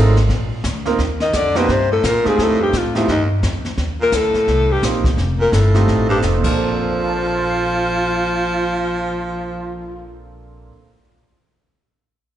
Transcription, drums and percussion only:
0.16 snare soft
0.29 brush sweep soft
0.29 kick soft
0.29 snare soft
0.64 kick soft
0.64 snare medium
0.64 hi-hat pedal medium
0.85 snare soft
0.98 brush sweep soft
0.98 kick soft
0.98 snare soft
1.20 snare soft
1.33 kick soft
1.33 snare medium
1.33 hi-hat pedal medium
1.55 snare soft
1.69 brush sweep soft
1.69 kick soft
1.69 snare soft
2.04 kick soft
2.04 snare medium
2.04 hi-hat pedal medium
2.25 snare soft
2.38 brush sweep soft
2.38 kick soft
2.38 snare soft
2.73 kick soft
2.73 snare medium
2.73 hi-hat pedal medium
2.95 snare soft
3.08 brush sweep soft
3.08 kick soft
3.08 snare soft
3.43 kick soft
3.43 snare medium
3.43 hi-hat pedal soft
3.65 snare soft
3.78 brush sweep soft
3.78 kick soft
3.78 snare soft
4.12 kick soft
4.12 snare medium
4.12 hi-hat pedal medium
4.34 snare soft
4.47 brush sweep medium
4.47 kick soft
4.47 snare soft
4.82 kick soft
4.82 snare medium
4.82 hi-hat pedal medium
5.04 kick medium
5.04 snare soft
5.18 brush sweep soft
5.18 kick soft
5.18 snare soft
5.52 kick soft
5.52 snare medium
5.52 hi-hat pedal medium
5.74 snare soft
5.87 brush sweep soft
5.87 kick soft
5.87 snare soft
6.22 kick soft
6.22 snare medium
6.22 hi-hat pedal soft
6.44 kick soft
6.44 crash medium

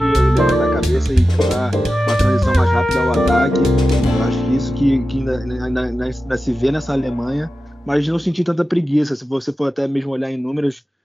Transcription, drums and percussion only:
0.15 hi-hat pedal soft
0.15 ride medium
0.36 ride soft
0.49 ride soft
0.83 hi-hat pedal medium
0.83 ride medium
1.05 ride soft
1.17 ride medium
1.29 snare soft
1.40 snare soft
1.51 hi-hat pedal soft
1.51 ride medium
1.73 ride soft
1.85 ride medium
2.07 snare soft
2.19 hi-hat pedal soft
2.19 ride medium
2.42 kick medium
2.42 ride soft
2.54 ride soft
2.91 hi-hat pedal soft
2.91 ride soft
3.14 ride soft
3.27 ride medium
3.65 hi-hat pedal soft
3.65 ride soft
3.77 snare soft
3.89 snare soft
3.89 ride soft
4.03 kick soft
4.03 crash medium
4.29 cymbal swell soft

